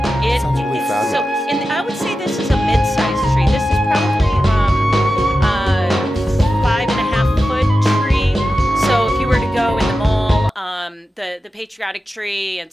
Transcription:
Already playing: tonewheel organ C4 C#4 F4
0.04 upright bass C2, grand piano C#4 F4 G#4 D#5, clean electric guitar F4 G#4 C5, flute A#5, snare, clap, closed hi-hat, tambourine
0.18 snare
0.29 grand piano C#4 F4 G#4 C5, closed hi-hat, tambourine
0.42 upright bass C2
0.53 tonewheel organ A#3 G#4, grand piano C#4 F4 G#4 A#4, flute G#5
0.78 grand piano C#4 F4 G#4 C5
1.02 grand piano C#4 F4 G#4 C#5, clean electric guitar F4 G#4 C#5
1.27 grand piano C#4 F4 G#4 A#4
1.50 grand piano C#4 F4 G#4 A#4, snare
1.64 snare
1.76 grand piano C#4 F4 G#4 A#4, hollow-body jazz guitar C#4 A#4
1.89 snare
2.00 grand piano C#4 F4 G#4 A#4, hollow-body jazz guitar D#4 C5, clean electric guitar F4 G#4 C#5, snare
2.13 hollow-body jazz guitar F4 C#5
2.24 grand piano C#4 F4 G#4 A#4, hollow-body jazz guitar C#4 A#4, snare
2.38 hollow-body jazz guitar C4 G#4, snare
2.49 upright bass G#1, tonewheel organ D#3 C4 G#4, grand piano G#3 C4 D#4 G#4 C5, flute G#5, kick, snare, crash
2.73 upright bass A#1, grand piano G#3 C4 D#4 G#4 C5, kick, closed hi-hat, tambourine
2.97 grand piano G#3 C4 D#4 G#4 C5, clean electric guitar D#4 G#4 C5, flute C6, snare, clap, closed hi-hat, tambourine
3.22 upright bass C2, grand piano G#3 C4 D#4 G#4, flute A#5, closed hi-hat, tambourine
3.41 flute G5
3.46 upright bass D#2, grand piano G#3 C4 D#4 G#4 C5, flute G#5, kick, snare, closed hi-hat, tambourine
3.70 upright bass G#2, grand piano G#3 C4 D#4 G#4 C5, closed hi-hat
3.86 flute G#5
3.95 grand piano G#3 C4 D#4 D#5, clean electric guitar D#4 G#4 C5, snare, clap, closed hi-hat, tambourine
4.08 snare
4.19 upright bass F#1, tonewheel organ C#3 A#3 F#4, grand piano A#3 C#4 F#4 A#4 C#5, flute C6, kick, closed hi-hat, tambourine
4.33 upright bass F1
4.44 upright bass F#1, flute C#6, snare, closed hi-hat, tambourine
4.67 upright bass G#1, grand piano A#3 C#4 F#4 A#4 D#5, kick, closed hi-hat, tambourine
4.92 grand piano A#3 C#4 F#4 A#4 C5, clean electric guitar F#4 A#4 C#5, snare, clap, closed hi-hat, tambourine
5.16 upright bass A#1, grand piano A#3 C#4 F#4 A#4 C5, closed hi-hat, tambourine
5.31 upright bass C#2
5.41 grand piano A#3 C#4 F#4 A#4 C#5, kick, snare, closed hi-hat, tambourine
5.54 muted upright bass stroke
5.65 upright bass F#2, grand piano A#3 C#4 F#4 A#4 C#5, hollow-body jazz guitar C#4 A#4, closed hi-hat, tambourine
5.80 hollow-body jazz guitar D#4 C5
5.90 grand piano A#3 C#4 F#4 A#4 D#5, clean electric guitar F#4 A#4 C#5, snare, clap, closed hi-hat, tambourine
6.03 hollow-body jazz guitar C#4 A#4, snare
6.14 upright bass F#1, grand piano A#3 C#4 F#4 A#4 C#5, closed hi-hat, tambourine
6.27 upright bass G1
6.38 upright bass G#1, tonewheel organ D#3 C4 G#4, grand piano G#3 C4 D#4 G#4 C5, flute A#5, kick, snare, closed hi-hat, tambourine
6.63 upright bass A#1, grand piano G#3 C4 D#4 G#4 C5, kick, closed hi-hat, tambourine
6.87 grand piano G#3 C4 D#4, clean electric guitar D#4 G#4 C5, flute C6, snare, clap, closed hi-hat, tambourine
7.12 upright bass C2, grand piano G#3 C4 D#4 G#4 C5, flute D#6, closed hi-hat, tambourine
7.25 upright bass D#2
7.36 upright bass D#2, grand piano G#3 C4 D#4 G#4 C5, kick, snare, closed hi-hat, tambourine
7.41 flute C#6
7.61 upright bass G#2, grand piano G#3 C4 D#4 G#4 C5, closed hi-hat, tambourine
7.69 flute B5
7.77 flute C6
7.85 grand piano G#3 C4 D#4 G#4 C5, clean electric guitar D#4 G#4 C5, snare, clap, closed hi-hat, tambourine
7.99 snare
8.10 upright bass F#1, tonewheel organ C#3 A#3 F#4, grand piano A#3 C#4 F#4 A#4 C#5, flute C6, kick, closed hi-hat, tambourine
8.22 upright bass F1
8.34 upright bass F#1, flute C#6, snare, closed hi-hat
8.58 upright bass G#1, grand piano A#3 C#4 F#4 A#4 C5, kick, closed hi-hat, tambourine
8.83 grand piano A#3 C#4 F#4 A#4 C#5, clean electric guitar F#4 A#4 C#5, snare, clap, closed hi-hat, tambourine
9.07 upright bass A#1, grand piano A#3 C#4 F#4 A#4 C5, closed hi-hat, tambourine
9.20 upright bass C#2
9.32 upright bass F#2, grand piano A#3 C#4 F#4 A#4 C#5, flute A#5, kick, snare, closed hi-hat, tambourine
9.56 grand piano A#3 C#4 F#4 A#4 C#5, hollow-body jazz guitar C#4 A#4, muted upright bass stroke, closed hi-hat
9.68 upright bass F#1, hollow-body jazz guitar D#4 C5
9.80 upright bass A#1, grand piano A#3 C#4 F#4 A#4 C#5, clean electric guitar F#4 A#4 C#5, snare, clap, closed hi-hat, tambourine
9.92 hollow-body jazz guitar C#4 A#4
10.05 upright bass G1, grand piano A#3 C#4 F#4 A#4 C#5, kick, closed hi-hat, tambourine
10.28 upright bass G#1, tonewheel organ D#3 C4 G#4, grand piano G#3 C4 D#4 G#4 C5, flute A#5, kick, snare, closed hi-hat

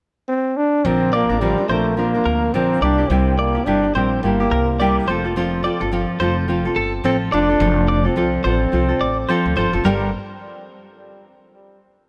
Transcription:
0.28 trombone C4
0.57 trombone D4
0.85 upright bass A#1, nylon-string guitar A#2 D3 F3 C4 D4 A#4, trombone C4
1.12 nylon-string guitar F3 C4 D4 A#4, trombone A#3, clean electric guitar D5
1.29 upright bass A1, nylon-string guitar F3 C4 D4 A#4
1.40 nylon-string guitar A#2 D3 F3 C4 D4 A#4, trombone G3
1.58 nylon-string guitar F3 C4 D4 A#4
1.69 upright bass A#1, nylon-string guitar F3 C4 D4 A#4, trombone A3, clean electric guitar C5
1.97 nylon-string guitar F3 C4 D4 A#4, trombone A#3
2.14 nylon-string guitar F3 C4 D4 A#4
2.25 upright bass D2, clean electric guitar A#4
2.54 upright bass A#1, nylon-string guitar A#2 D3 F3 C4 D4 A#4, trombone C4
2.82 upright bass C2, nylon-string guitar G3 A#3 E4 G4, trombone D4, clean electric guitar D5
2.98 nylon-string guitar A#3 E4 G4
3.09 upright bass C2, nylon-string guitar C3 G3 A#3 E4 G4, trombone C4
3.38 trombone A#3, clean electric guitar D5
3.55 nylon-string guitar A#3 E4 G4
3.66 upright bass G1, nylon-string guitar C3 G3 A#3 E4 G4, trombone D4
3.83 nylon-string guitar A#3 E4 G4
3.95 upright bass A#1, nylon-string guitar G3 A#3 E4 G4, trombone C4, clean electric guitar C5
4.23 upright bass G1, nylon-string guitar G3 A#3 E4 G4, trombone A#3
4.40 nylon-string guitar A#3 E4 G4
4.51 upright bass C2, clean electric guitar A#4
4.80 nylon-string guitar C3 G3 A#3 E4 G4, clean electric guitar D5
5.07 upright bass F1, nylon-string guitar F3 C4 F4 A4, clean electric guitar C5
5.24 nylon-string guitar C4 F4 A4
5.36 nylon-string guitar F3 C4 F4 A4
5.63 nylon-string guitar F3 C4 F4 A4, clean electric guitar D5
5.80 upright bass G1, nylon-string guitar C4 F4 A4
5.92 nylon-string guitar F3 C4 F4 A4
6.20 upright bass F1, nylon-string guitar F3 C4 F4 A4, clean electric guitar C5
6.48 nylon-string guitar F3 C4 F4 A4
6.65 nylon-string guitar C4 F4 A4
6.76 upright bass G1, clean electric guitar A4
7.04 upright bass A1, nylon-string guitar F3 C4 F4 A4, trombone C4
7.32 upright bass F1, nylon-string guitar F3 C4 F4 A4, trombone D4, clean electric guitar D5
7.49 nylon-string guitar C4 F4 A4
7.60 upright bass F1, nylon-string guitar F3 C4 F4 A4
7.88 clean electric guitar D5
8.05 trombone C4, nylon-string guitar C4 F4 A4
8.16 upright bass C2, nylon-string guitar F3 C4 F4 A4
8.44 upright bass A1, nylon-string guitar F3 C4 F4 A4, trombone C4, clean electric guitar C5
8.72 upright bass C2, nylon-string guitar F3 C4 F4 A4
8.89 nylon-string guitar C4 F4 A4
9.01 upright bass A1, clean electric guitar D5
9.29 nylon-string guitar F3 C4 F4 A4, clean electric guitar C5
9.46 upright bass D2
9.56 upright bass G1, nylon-string guitar F3 C4 F4 A4, clean electric guitar C5
9.73 upright bass F1, nylon-string guitar C4 F4 A4
9.84 upright bass G1, nylon-string guitar G2 D3 G3 A#3 D4 A4, trombone G3, clean electric guitar A#4

